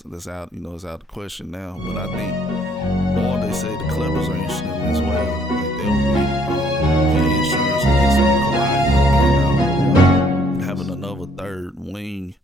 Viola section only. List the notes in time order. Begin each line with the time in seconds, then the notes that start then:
2.12 A#3 F#4
2.48 A#3 F#4
3.15 A#3 F#4
3.50 A#3 F#4
4.14 B3 F#4
4.48 B3 F#4
5.15 B3 F#4
5.49 B3 F#4
6.14 C#4 F4
6.48 C#4 F4
7.15 B3 F#4
7.51 B3 F#4
8.17 B3 F4
8.53 B3 F4
9.20 B3 F4
9.58 B3 F4
9.95 A#3 C#4